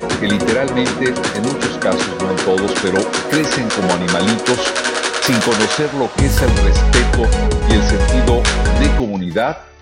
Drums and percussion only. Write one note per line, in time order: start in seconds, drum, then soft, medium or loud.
0.11 kick loud
0.11 clap soft
0.11 closed hi-hat medium
0.30 closed hi-hat medium
0.30 high woodblock medium
0.40 closed hi-hat medium
0.49 kick loud
0.49 clap medium
0.49 closed hi-hat medium
0.68 closed hi-hat medium
0.87 kick loud
0.87 clap medium
0.87 closed hi-hat medium
1.06 closed hi-hat medium
1.06 high woodblock medium
1.16 closed hi-hat medium
1.25 kick loud
1.25 clap medium
1.25 closed hi-hat medium
1.35 closed hi-hat medium
1.44 closed hi-hat soft
1.47 closed hi-hat medium
1.50 closed hi-hat medium
1.63 kick loud
1.63 clap medium
1.63 closed hi-hat medium
1.82 closed hi-hat medium
1.82 high woodblock medium
1.92 closed hi-hat medium
2.01 kick loud
2.01 clap medium
2.01 closed hi-hat medium
2.20 closed hi-hat medium
2.39 kick loud
2.39 clap medium
2.39 closed hi-hat medium
2.58 closed hi-hat medium
2.58 high woodblock medium
2.68 closed hi-hat medium
2.77 kick loud
2.77 clap medium
2.77 closed hi-hat medium
2.87 closed hi-hat medium
2.96 closed hi-hat soft
2.96 high woodblock medium
2.99 closed hi-hat medium
3.02 closed hi-hat medium
3.15 kick loud
3.15 clap medium
3.15 closed hi-hat medium
3.34 clap medium
3.34 closed hi-hat medium
3.34 high woodblock medium
3.44 closed hi-hat medium
3.53 kick loud
3.53 clap medium
3.53 closed hi-hat medium
3.72 clap medium
3.72 closed hi-hat medium
3.91 kick loud
3.91 clap medium
3.91 closed hi-hat medium
4.10 clap medium
4.10 closed hi-hat medium
4.10 high woodblock medium
4.20 closed hi-hat medium
4.29 kick loud
4.29 clap medium
4.29 closed hi-hat medium
4.39 closed hi-hat medium
4.48 clap medium
4.48 closed hi-hat soft
4.51 closed hi-hat medium
4.54 closed hi-hat medium
4.67 kick loud
4.67 clap medium
4.67 closed hi-hat medium
4.77 clap medium
4.86 clap loud
4.86 closed hi-hat medium
4.86 high woodblock medium
4.96 clap medium
4.96 closed hi-hat medium
5.05 kick medium
5.05 clap loud
5.05 closed hi-hat medium
5.15 clap medium
5.24 clap medium
5.24 closed hi-hat medium
5.34 clap medium
5.42 kick loud
5.42 clap loud
5.42 closed hi-hat medium
5.53 clap medium
5.61 clap loud
5.61 closed hi-hat medium
5.61 high woodblock medium
5.72 clap medium
5.72 closed hi-hat medium
6.18 kick loud
6.18 closed hi-hat medium
6.18 crash loud
6.37 closed hi-hat medium
6.37 high woodblock medium
6.48 kick loud
6.56 closed hi-hat medium
6.75 closed hi-hat medium
6.94 clap loud
6.94 closed hi-hat medium
7.13 kick loud
7.13 closed hi-hat medium
7.13 high woodblock medium
7.24 high woodblock medium
7.32 closed hi-hat medium
7.51 kick medium
7.51 closed hi-hat medium
7.70 kick loud
7.70 closed hi-hat medium
7.89 closed hi-hat medium
7.89 high woodblock medium
8.08 closed hi-hat medium
8.27 kick loud
8.27 closed hi-hat medium
8.46 clap loud
8.46 closed hi-hat medium
8.65 closed hi-hat medium
8.65 high woodblock medium
8.84 closed hi-hat medium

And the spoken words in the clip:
que literalmente, en muchos casos, no en todos, pero crecen como animalitos sin conocer lo que es el respeto y el sentido de comunidad